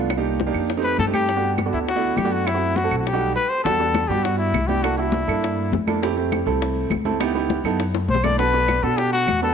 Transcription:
Already playing: C2
0.10 high bongo, high conga, claves
0.17 A#3 D4 D#4 G4
0.25 high bongo, high conga
0.40 high bongo, high conga
0.47 A#3 D4 D#4 G4
0.54 F2, high bongo, high conga, claves
0.70 high bongo, high conga
0.77 A3 C4 D#4 G4
0.83 B4, high conga
0.98 G2 A4, high bongo, low bongo, high conga
1.07 A3 C4 D#4 G4
1.14 G4, high bongo, high conga, claves
1.28 high bongo, high conga
1.36 A3 B3 D4 F#4
1.43 high bongo, high conga
1.58 high bongo, high conga, claves
1.66 A3 B3 D4 F#4
1.73 D2 E4, high bongo, high conga
1.88 F#4, high bongo, high conga
1.96 A3 B3 D4 E4
2.02 high conga
2.17 F#2 G4, high bongo, low bongo, high conga, claves
2.25 A3 B3 D4 F#4
2.32 F#4, high bongo
2.47 E4, high bongo, high conga, claves
2.54 A3 C4 E4 F#4
2.62 high bongo, high conga
2.76 F#4, high bongo, high conga
2.84 A3 C4 E4 A4
2.91 B1, high bongo, high conga, claves
2.99 F#4
3.06 G4, high bongo, high conga
3.13 G3 A3 D#4 F#4
3.21 high conga
3.35 B4
3.49 C5
3.64 E2 G3 B3 D4 F#4 A4, high bongo, high conga
3.80 G3 B3 D4 F#4, high bongo, high conga
3.94 high bongo, high conga, claves
4.08 G2 G3 B3 D4 F#4 G4, high bongo, high conga
4.24 F#4, high bongo, high conga
4.38 E4, high conga
4.53 C2, high bongo, low bongo, high conga, claves
4.67 G3 B3 D4 E4 G4, high bongo, high conga
4.83 A#3 D4 E4 F#4 A4, high bongo, claves
4.98 A#3 D4 E4 F#4, high bongo, high conga
5.12 high bongo, high conga
5.27 G2 A#3 D4 E4 A4, high bongo, high conga, claves
5.43 high bongo, high conga
5.58 high conga
5.72 F2, high bongo, low bongo, high conga
5.87 A#3 D4 E4 A4, high bongo, high conga, claves
6.02 A3 C4 E4 G4, high bongo
6.17 A3 C4 E4 G4, high bongo, high conga
6.32 high bongo, high conga, claves
6.46 C2 A3 C4 E4 A4, high bongo, high conga
6.62 high bongo, high conga
6.76 high conga
6.90 C#2, high bongo, low bongo, high conga, claves
7.05 A3 C4 E4 A4, high bongo, high conga
7.20 B3 D#4 E4 G4, high bongo, high conga, claves
7.35 B3 D#4 E4 G4, high bongo, high conga
7.50 high bongo, high conga
7.64 F#2 B3 D#4 E4 A4, high bongo, high conga, claves
7.80 high bongo, high conga
7.94 high bongo, high conga
8.08 B1 C5, high conga
8.15 low bongo
8.24 A#3 D4 E4 A4 D5, low bongo, high conga, claves
8.38 B3 D4 F#4 A4 B4, high bongo
8.53 B3 D4 F#4 A4, high bongo, high conga
8.68 high bongo, high conga, claves
8.83 B2 B3 D4 F#4 A4, high bongo, high conga
8.97 G4, high bongo, high conga
9.13 F#4, high conga
9.27 E2, high bongo, low bongo, high conga, claves
9.42 B3 D4 F#4 A4 B4, high bongo

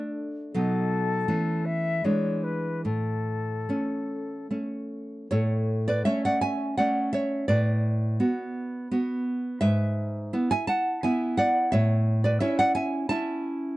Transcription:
Already playing: A3 D4
0.53 B2 F#3 D#4 A4
1.28 E3 A3 C#4
1.65 E5
2.04 E3 G#3 D4 C#5
2.43 B4
2.84 A2 A4
3.69 A3 C#4
4.51 A3 C#4
5.31 A2 A4 C#5
5.88 B4 D5
6.05 A3 C#4 C#5 E5
6.25 D5 F#5
6.41 E5 G#5
6.77 A3 C#4 D5 F#5
7.13 C#5 E5
7.48 A2 B4 D5
8.20 B3 F#4
8.91 B3 F#4
9.61 G#2 B4 E5
10.33 B3 E4
10.51 E5 G#5
10.67 F#5 A5
11.03 B3 E4 E5 G#5
11.37 D5 F#5
11.72 A2 C#5 E5
12.24 B4 D5
12.40 C#4 E4 C#5 E5
12.59 D5 F#5
12.75 E5 G#5
13.09 C#4 E4 E5 A5

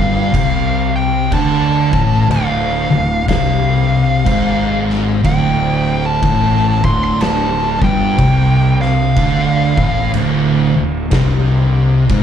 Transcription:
Already playing: G1 G2 F5
0.33 C2 C3, kick, crash
0.96 G5
1.31 D2 D3 A5, kick, crash
1.91 A1 A2, kick
2.28 D1 D2 F5, crash
2.90 D1 D2
3.27 C2 C3 F5, kick, snare, crash
4.25 G#1 G#2, kick, crash
4.90 snare
5.23 D1 D2 G5, kick, crash
6.06 A5
6.22 A1 A2, kick, crash
6.83 D1 D2 C6, kick
7.04 C6
7.21 A5, snare, crash
7.81 G1 G2 G5, kick
8.18 C2 C3, kick, crash
8.81 F5, snare
9.17 D2 D3, kick, crash
9.77 A1 A2, kick
10.14 D1 D2, crash
10.76 D1 D2
11.11 C2 C3, kick, snare, crash
12.09 G#1 G#2, kick, crash

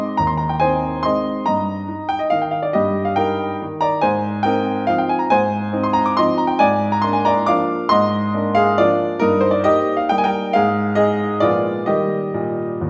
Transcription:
Already playing: G#3 C4 D#4 D#5 C6
0.17 D#2 A#5
0.27 C6
0.37 A#5
0.49 G5
0.60 C4 D#4 C5 G#5
1.03 G#3 C4 D#4 D#5 C6
1.46 G2 D#5 A#5
1.88 D#4
2.09 G5
2.19 D#5
2.30 D#3 D#4 F5
2.42 G5
2.51 F5
2.63 D5
2.73 G2 G4 D#5
3.05 F5
3.16 D#4 A#4 G5
3.62 D#3 D#4
3.81 D5 A#5
4.01 G#2 C5 G#5
4.43 C4 D#4 A#4 G5
4.87 F3 C4 D#4 F5
4.98 G5
5.09 G#5
5.19 A#5
5.30 G#2 C5 G#5
5.73 C4 D#4
5.83 C6
5.93 A#5
6.06 D6
6.17 F3 C4 D#4 D#5 C6
6.38 A#5
6.47 G5
6.59 G#2 D5 G#5
6.92 A#5
7.02 A#3 D4 C6
7.13 G#5
7.25 D5 A#5
7.46 F3 A#3 D4 F5 D6
7.89 G#2 D#5 C6
8.34 A#3 D4
8.55 G#4 F5
8.78 F3 A#3 D4 F4 D5
9.20 G2 D#4 A#4
9.41 C5
9.51 D5
9.64 A#3 D#4 G4 D#5
9.97 F5
10.09 G3 A#3 D#4 G5
10.18 G#5
10.24 A#4 G5
10.53 G#2 G#4 F5
10.95 G#3 D#4 G#4 D#5
11.40 A#2 F3 G#3 F4 D5
11.44 B3
11.86 D#3 G3 A#3 G4 D#5
12.34 A#2
12.81 D#2

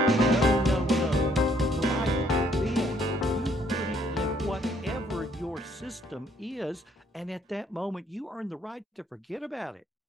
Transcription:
Already playing: G2 G3 C4 D#4 D#5
0.07 A2, snare
0.19 A#1 F2 C4 D#4 G4 C5 D#5, snare
0.31 B1, snare
0.41 C2 C3 G3 C4 D#4 G4 C5, kick, closed hi-hat
0.65 C2 C4 D#4 G4 C5, kick, snare, closed hi-hat
0.89 D#2 C4 D#4 G4 C5, snare, closed hi-hat
1.12 D2 A#2 C4 D#4 G4 C5, kick, closed hi-hat
1.36 C2 C4 D#4 G4 C5, kick, closed hi-hat
1.48 closed hi-hat
1.59 C4 D#4 G4 C5, kick, closed hi-hat
1.71 D#2, closed hi-hat
1.82 C2 G2 C4 D#4 G4 C5, snare, closed hi-hat
2.06 E1 G2 C4 D#4 G4 C5, kick, snare, closed hi-hat
2.28 F1 F2 A3 C4 F4 G4 A4, kick, closed hi-hat
2.53 F1 C4 F4 G4 A4, kick, closed hi-hat
2.65 snare
2.75 A1 C4 F4 G4 A4, snare, closed hi-hat
2.99 G1 A2 C4 F4 G4 A4, closed hi-hat
3.21 F1 C4 F4 G4 A4, kick, closed hi-hat
3.45 C4 A4, kick, closed hi-hat
3.57 A1
3.69 F1 G2 D#4 C5, snare, closed hi-hat
3.92 C#2 F2 C4 A4, closed hi-hat
4.16 D2 F3 A3 D4 F4 A4, kick, closed hi-hat
4.39 D2 A3 D4 F4 A4, kick, snare, closed hi-hat
4.52 snare
4.62 F2 A3 D4 F4 A4, snare, closed hi-hat
4.86 D#2 A2 A3 D4 F4 A4, kick, closed hi-hat
5.10 D2 A3 D4 F4 A4, kick, closed hi-hat
5.22 closed hi-hat
5.33 G5, kick, closed hi-hat
5.46 F2
5.56 D2 G2 A4 F5, snare, closed hi-hat
5.80 A1 G2 F4 D5, kick, open hi-hat
6.03 A#1 A#2 G3 A#3 D4 F4 G4, kick, closed hi-hat
6.26 A#1 A#3 D4 F4 G4, kick, snare, closed hi-hat
6.39 snare
6.50 D2 A#3 D4 F4 G4, snare, closed hi-hat
6.73 C2 A#2 A#3 D4 F4 G4, kick, closed hi-hat
6.96 A#1 A#3 D4 F4 G4, kick, closed hi-hat
7.08 closed hi-hat
7.19 A#3 D4 F4 G4, kick, closed hi-hat
7.32 C2
7.42 A#1 G2 A#3 D4 F4 G4, snare, closed hi-hat
7.67 A1 F2 A#3 D4 F4 G4, kick, open hi-hat

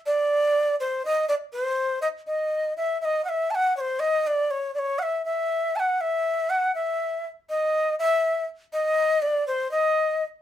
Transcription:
0.06 D5
0.80 C5
1.05 D#5
1.28 D5
1.53 C5
2.02 D#5
2.27 D#5
2.77 E5
3.01 D#5 E5
3.24 F#5
3.29 E5
3.50 A5
3.55 F#5
3.77 C5 C#5
4.00 D#5
4.27 D5
4.51 C#5
4.74 D5
4.79 C#5
4.99 E5 F#5
5.25 E5
5.76 F#5 A5
6.01 E5
6.50 F#5
6.75 E5
7.49 D#5
7.99 E5
8.73 D#5
9.22 D5
9.47 C5
9.71 D#5

